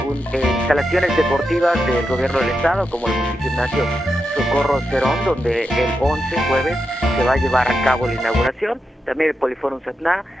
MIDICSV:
0, 0, Header, 1, 6, 480
1, 0, Start_track
1, 0, Key_signature, -1, "major"
1, 0, Tempo, 329852
1, 1104, Time_signature, 4, 2, 24, 8
1, 12330, End_track
2, 0, Start_track
2, 0, Title_t, "Accordion"
2, 0, Program_c, 0, 21
2, 1112, Note_on_c, 0, 77, 96
2, 1584, Note_on_c, 0, 74, 73
2, 1603, Note_off_c, 0, 77, 0
2, 2071, Note_on_c, 0, 72, 84
2, 2079, Note_off_c, 0, 74, 0
2, 2290, Note_off_c, 0, 72, 0
2, 2312, Note_on_c, 0, 72, 80
2, 2793, Note_on_c, 0, 76, 83
2, 2803, Note_off_c, 0, 72, 0
2, 3236, Note_off_c, 0, 76, 0
2, 3278, Note_on_c, 0, 77, 75
2, 3718, Note_off_c, 0, 77, 0
2, 4940, Note_on_c, 0, 81, 94
2, 5388, Note_off_c, 0, 81, 0
2, 5429, Note_on_c, 0, 77, 84
2, 5909, Note_on_c, 0, 74, 86
2, 5921, Note_off_c, 0, 77, 0
2, 6121, Note_off_c, 0, 74, 0
2, 6143, Note_on_c, 0, 74, 77
2, 6634, Note_on_c, 0, 77, 82
2, 6638, Note_off_c, 0, 74, 0
2, 7123, Note_off_c, 0, 77, 0
2, 7123, Note_on_c, 0, 79, 71
2, 7560, Note_off_c, 0, 79, 0
2, 8794, Note_on_c, 0, 81, 93
2, 9267, Note_on_c, 0, 79, 94
2, 9283, Note_off_c, 0, 81, 0
2, 9751, Note_on_c, 0, 77, 93
2, 9759, Note_off_c, 0, 79, 0
2, 9967, Note_off_c, 0, 77, 0
2, 9989, Note_on_c, 0, 77, 91
2, 10461, Note_on_c, 0, 81, 90
2, 10480, Note_off_c, 0, 77, 0
2, 10685, Note_off_c, 0, 81, 0
2, 10706, Note_on_c, 0, 81, 94
2, 11179, Note_on_c, 0, 79, 82
2, 11199, Note_off_c, 0, 81, 0
2, 11628, Note_off_c, 0, 79, 0
2, 11671, Note_on_c, 0, 77, 90
2, 11884, Note_off_c, 0, 77, 0
2, 11906, Note_on_c, 0, 77, 89
2, 12330, Note_off_c, 0, 77, 0
2, 12330, End_track
3, 0, Start_track
3, 0, Title_t, "Clean electric guitar"
3, 0, Program_c, 1, 27
3, 622, Note_on_c, 1, 65, 74
3, 634, Note_on_c, 1, 70, 65
3, 637, Note_on_c, 1, 74, 84
3, 961, Note_off_c, 1, 65, 0
3, 963, Note_off_c, 1, 70, 0
3, 967, Note_off_c, 1, 74, 0
3, 1583, Note_on_c, 1, 65, 58
3, 1593, Note_on_c, 1, 72, 72
3, 1597, Note_on_c, 1, 69, 52
3, 1921, Note_off_c, 1, 65, 0
3, 1923, Note_off_c, 1, 69, 0
3, 1925, Note_off_c, 1, 72, 0
3, 2547, Note_on_c, 1, 65, 57
3, 2552, Note_on_c, 1, 69, 62
3, 2560, Note_on_c, 1, 74, 64
3, 2882, Note_off_c, 1, 65, 0
3, 2885, Note_off_c, 1, 69, 0
3, 2887, Note_off_c, 1, 74, 0
3, 3496, Note_on_c, 1, 65, 61
3, 3508, Note_on_c, 1, 69, 56
3, 3510, Note_on_c, 1, 74, 75
3, 3838, Note_off_c, 1, 65, 0
3, 3840, Note_off_c, 1, 69, 0
3, 3843, Note_off_c, 1, 74, 0
3, 4452, Note_on_c, 1, 65, 78
3, 4458, Note_on_c, 1, 69, 69
3, 4473, Note_on_c, 1, 72, 74
3, 4794, Note_off_c, 1, 65, 0
3, 4799, Note_off_c, 1, 69, 0
3, 4801, Note_off_c, 1, 72, 0
3, 5414, Note_on_c, 1, 65, 59
3, 5426, Note_on_c, 1, 74, 70
3, 5428, Note_on_c, 1, 69, 54
3, 5756, Note_off_c, 1, 65, 0
3, 5759, Note_off_c, 1, 69, 0
3, 5761, Note_off_c, 1, 74, 0
3, 6380, Note_on_c, 1, 65, 61
3, 6389, Note_on_c, 1, 69, 51
3, 6393, Note_on_c, 1, 74, 67
3, 6719, Note_off_c, 1, 65, 0
3, 6720, Note_off_c, 1, 69, 0
3, 6724, Note_off_c, 1, 74, 0
3, 7340, Note_on_c, 1, 65, 62
3, 7354, Note_on_c, 1, 70, 45
3, 7354, Note_on_c, 1, 74, 69
3, 7679, Note_off_c, 1, 65, 0
3, 7682, Note_off_c, 1, 70, 0
3, 7685, Note_off_c, 1, 74, 0
3, 8295, Note_on_c, 1, 65, 85
3, 8306, Note_on_c, 1, 70, 59
3, 8307, Note_on_c, 1, 76, 78
3, 8636, Note_off_c, 1, 65, 0
3, 8638, Note_off_c, 1, 70, 0
3, 8641, Note_off_c, 1, 76, 0
3, 9264, Note_on_c, 1, 65, 65
3, 9271, Note_on_c, 1, 69, 56
3, 9275, Note_on_c, 1, 72, 65
3, 9600, Note_off_c, 1, 65, 0
3, 9601, Note_off_c, 1, 69, 0
3, 9605, Note_off_c, 1, 72, 0
3, 10220, Note_on_c, 1, 65, 67
3, 10233, Note_on_c, 1, 74, 76
3, 10234, Note_on_c, 1, 69, 57
3, 10559, Note_off_c, 1, 65, 0
3, 10561, Note_off_c, 1, 69, 0
3, 10564, Note_off_c, 1, 74, 0
3, 11182, Note_on_c, 1, 65, 64
3, 11187, Note_on_c, 1, 69, 65
3, 11198, Note_on_c, 1, 72, 59
3, 11519, Note_off_c, 1, 65, 0
3, 11522, Note_off_c, 1, 69, 0
3, 11524, Note_off_c, 1, 72, 0
3, 12142, Note_on_c, 1, 65, 63
3, 12154, Note_on_c, 1, 69, 48
3, 12157, Note_on_c, 1, 72, 67
3, 12330, Note_off_c, 1, 65, 0
3, 12330, Note_off_c, 1, 69, 0
3, 12330, Note_off_c, 1, 72, 0
3, 12330, End_track
4, 0, Start_track
4, 0, Title_t, "Fingered electric bass"
4, 0, Program_c, 2, 33
4, 140, Note_on_c, 2, 34, 86
4, 526, Note_off_c, 2, 34, 0
4, 617, Note_on_c, 2, 31, 76
4, 837, Note_off_c, 2, 31, 0
4, 856, Note_on_c, 2, 29, 78
4, 1076, Note_off_c, 2, 29, 0
4, 1096, Note_on_c, 2, 29, 86
4, 1483, Note_off_c, 2, 29, 0
4, 1580, Note_on_c, 2, 29, 73
4, 1966, Note_off_c, 2, 29, 0
4, 2066, Note_on_c, 2, 33, 78
4, 2257, Note_off_c, 2, 33, 0
4, 2543, Note_on_c, 2, 36, 81
4, 2928, Note_off_c, 2, 36, 0
4, 3026, Note_on_c, 2, 29, 93
4, 3409, Note_off_c, 2, 29, 0
4, 3500, Note_on_c, 2, 29, 83
4, 3886, Note_off_c, 2, 29, 0
4, 3979, Note_on_c, 2, 33, 79
4, 4173, Note_off_c, 2, 33, 0
4, 4460, Note_on_c, 2, 36, 87
4, 4846, Note_off_c, 2, 36, 0
4, 4940, Note_on_c, 2, 38, 94
4, 5326, Note_off_c, 2, 38, 0
4, 5418, Note_on_c, 2, 38, 78
4, 5805, Note_off_c, 2, 38, 0
4, 5904, Note_on_c, 2, 41, 82
4, 6096, Note_off_c, 2, 41, 0
4, 6384, Note_on_c, 2, 33, 87
4, 6768, Note_off_c, 2, 33, 0
4, 6865, Note_on_c, 2, 34, 100
4, 7248, Note_off_c, 2, 34, 0
4, 7344, Note_on_c, 2, 34, 75
4, 7728, Note_off_c, 2, 34, 0
4, 7822, Note_on_c, 2, 38, 75
4, 8014, Note_off_c, 2, 38, 0
4, 8305, Note_on_c, 2, 36, 77
4, 8688, Note_off_c, 2, 36, 0
4, 8781, Note_on_c, 2, 29, 91
4, 9166, Note_off_c, 2, 29, 0
4, 9261, Note_on_c, 2, 29, 78
4, 9646, Note_off_c, 2, 29, 0
4, 9738, Note_on_c, 2, 33, 78
4, 9932, Note_off_c, 2, 33, 0
4, 10221, Note_on_c, 2, 36, 81
4, 10606, Note_off_c, 2, 36, 0
4, 10704, Note_on_c, 2, 29, 92
4, 11088, Note_off_c, 2, 29, 0
4, 11184, Note_on_c, 2, 29, 77
4, 11568, Note_off_c, 2, 29, 0
4, 11660, Note_on_c, 2, 33, 80
4, 11853, Note_off_c, 2, 33, 0
4, 12142, Note_on_c, 2, 36, 83
4, 12330, Note_off_c, 2, 36, 0
4, 12330, End_track
5, 0, Start_track
5, 0, Title_t, "Two-headed folk drums"
5, 379, Note_on_c, 9, 37, 65
5, 525, Note_off_c, 9, 37, 0
5, 618, Note_on_c, 9, 37, 73
5, 622, Note_on_c, 9, 36, 75
5, 764, Note_off_c, 9, 37, 0
5, 767, Note_off_c, 9, 36, 0
5, 8782, Note_on_c, 9, 36, 72
5, 8927, Note_off_c, 9, 36, 0
5, 9257, Note_on_c, 9, 37, 67
5, 9402, Note_off_c, 9, 37, 0
5, 10222, Note_on_c, 9, 36, 73
5, 10222, Note_on_c, 9, 37, 69
5, 10367, Note_off_c, 9, 36, 0
5, 10368, Note_off_c, 9, 37, 0
5, 10702, Note_on_c, 9, 36, 77
5, 10848, Note_off_c, 9, 36, 0
5, 11179, Note_on_c, 9, 37, 70
5, 11324, Note_off_c, 9, 37, 0
5, 11904, Note_on_c, 9, 37, 64
5, 12049, Note_off_c, 9, 37, 0
5, 12140, Note_on_c, 9, 36, 76
5, 12140, Note_on_c, 9, 37, 73
5, 12285, Note_off_c, 9, 37, 0
5, 12286, Note_off_c, 9, 36, 0
5, 12330, End_track
6, 0, Start_track
6, 0, Title_t, "Drums"
6, 143, Note_on_c, 9, 74, 68
6, 149, Note_on_c, 9, 63, 34
6, 289, Note_off_c, 9, 74, 0
6, 295, Note_off_c, 9, 63, 0
6, 619, Note_on_c, 9, 73, 67
6, 630, Note_on_c, 9, 63, 76
6, 765, Note_off_c, 9, 73, 0
6, 775, Note_off_c, 9, 63, 0
6, 861, Note_on_c, 9, 73, 75
6, 1007, Note_off_c, 9, 73, 0
6, 1101, Note_on_c, 9, 74, 57
6, 1109, Note_on_c, 9, 63, 30
6, 1247, Note_off_c, 9, 74, 0
6, 1255, Note_off_c, 9, 63, 0
6, 1585, Note_on_c, 9, 63, 61
6, 1585, Note_on_c, 9, 73, 54
6, 1730, Note_off_c, 9, 63, 0
6, 1731, Note_off_c, 9, 73, 0
6, 1825, Note_on_c, 9, 73, 59
6, 1971, Note_off_c, 9, 73, 0
6, 2066, Note_on_c, 9, 74, 63
6, 2068, Note_on_c, 9, 63, 29
6, 2211, Note_off_c, 9, 74, 0
6, 2214, Note_off_c, 9, 63, 0
6, 2542, Note_on_c, 9, 63, 75
6, 2544, Note_on_c, 9, 73, 65
6, 2688, Note_off_c, 9, 63, 0
6, 2689, Note_off_c, 9, 73, 0
6, 2776, Note_on_c, 9, 73, 67
6, 2921, Note_off_c, 9, 73, 0
6, 3022, Note_on_c, 9, 63, 33
6, 3022, Note_on_c, 9, 74, 61
6, 3167, Note_off_c, 9, 63, 0
6, 3168, Note_off_c, 9, 74, 0
6, 3502, Note_on_c, 9, 63, 66
6, 3503, Note_on_c, 9, 73, 57
6, 3648, Note_off_c, 9, 63, 0
6, 3648, Note_off_c, 9, 73, 0
6, 3745, Note_on_c, 9, 73, 61
6, 3891, Note_off_c, 9, 73, 0
6, 3986, Note_on_c, 9, 63, 31
6, 3989, Note_on_c, 9, 74, 59
6, 4131, Note_off_c, 9, 63, 0
6, 4134, Note_off_c, 9, 74, 0
6, 4463, Note_on_c, 9, 63, 68
6, 4466, Note_on_c, 9, 73, 66
6, 4608, Note_off_c, 9, 63, 0
6, 4611, Note_off_c, 9, 73, 0
6, 4704, Note_on_c, 9, 73, 71
6, 4849, Note_off_c, 9, 73, 0
6, 4941, Note_on_c, 9, 74, 60
6, 4949, Note_on_c, 9, 63, 31
6, 5086, Note_off_c, 9, 74, 0
6, 5094, Note_off_c, 9, 63, 0
6, 5423, Note_on_c, 9, 73, 57
6, 5426, Note_on_c, 9, 63, 63
6, 5569, Note_off_c, 9, 73, 0
6, 5572, Note_off_c, 9, 63, 0
6, 5666, Note_on_c, 9, 73, 59
6, 5812, Note_off_c, 9, 73, 0
6, 5903, Note_on_c, 9, 74, 66
6, 5908, Note_on_c, 9, 63, 29
6, 6049, Note_off_c, 9, 74, 0
6, 6054, Note_off_c, 9, 63, 0
6, 6381, Note_on_c, 9, 73, 57
6, 6389, Note_on_c, 9, 63, 77
6, 6527, Note_off_c, 9, 73, 0
6, 6534, Note_off_c, 9, 63, 0
6, 6619, Note_on_c, 9, 73, 70
6, 6764, Note_off_c, 9, 73, 0
6, 6861, Note_on_c, 9, 74, 67
6, 6863, Note_on_c, 9, 63, 30
6, 7006, Note_off_c, 9, 74, 0
6, 7009, Note_off_c, 9, 63, 0
6, 7339, Note_on_c, 9, 63, 70
6, 7342, Note_on_c, 9, 73, 61
6, 7485, Note_off_c, 9, 63, 0
6, 7487, Note_off_c, 9, 73, 0
6, 7582, Note_on_c, 9, 73, 62
6, 7728, Note_off_c, 9, 73, 0
6, 7820, Note_on_c, 9, 74, 68
6, 7823, Note_on_c, 9, 63, 31
6, 7966, Note_off_c, 9, 74, 0
6, 7969, Note_off_c, 9, 63, 0
6, 8299, Note_on_c, 9, 73, 64
6, 8306, Note_on_c, 9, 63, 70
6, 8445, Note_off_c, 9, 73, 0
6, 8452, Note_off_c, 9, 63, 0
6, 8537, Note_on_c, 9, 73, 64
6, 8683, Note_off_c, 9, 73, 0
6, 8774, Note_on_c, 9, 74, 62
6, 8785, Note_on_c, 9, 63, 33
6, 8920, Note_off_c, 9, 74, 0
6, 8930, Note_off_c, 9, 63, 0
6, 9261, Note_on_c, 9, 63, 65
6, 9261, Note_on_c, 9, 73, 59
6, 9406, Note_off_c, 9, 73, 0
6, 9407, Note_off_c, 9, 63, 0
6, 9500, Note_on_c, 9, 73, 60
6, 9645, Note_off_c, 9, 73, 0
6, 9736, Note_on_c, 9, 74, 67
6, 9742, Note_on_c, 9, 63, 31
6, 9882, Note_off_c, 9, 74, 0
6, 9887, Note_off_c, 9, 63, 0
6, 10221, Note_on_c, 9, 73, 62
6, 10224, Note_on_c, 9, 63, 75
6, 10366, Note_off_c, 9, 73, 0
6, 10370, Note_off_c, 9, 63, 0
6, 10460, Note_on_c, 9, 73, 72
6, 10605, Note_off_c, 9, 73, 0
6, 10699, Note_on_c, 9, 74, 66
6, 10703, Note_on_c, 9, 63, 31
6, 10845, Note_off_c, 9, 74, 0
6, 10848, Note_off_c, 9, 63, 0
6, 11182, Note_on_c, 9, 73, 57
6, 11187, Note_on_c, 9, 63, 69
6, 11328, Note_off_c, 9, 73, 0
6, 11333, Note_off_c, 9, 63, 0
6, 11417, Note_on_c, 9, 73, 67
6, 11563, Note_off_c, 9, 73, 0
6, 11661, Note_on_c, 9, 74, 61
6, 11666, Note_on_c, 9, 63, 31
6, 11806, Note_off_c, 9, 74, 0
6, 11811, Note_off_c, 9, 63, 0
6, 12137, Note_on_c, 9, 73, 63
6, 12147, Note_on_c, 9, 63, 73
6, 12282, Note_off_c, 9, 73, 0
6, 12293, Note_off_c, 9, 63, 0
6, 12330, End_track
0, 0, End_of_file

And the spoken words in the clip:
eh, instalaciones deportivas del gobierno del estado, como el multigimnasio Socorro Cerón, donde el 11 jueves se va a llevar a cabo la inauguración, también el Poliforum Satna,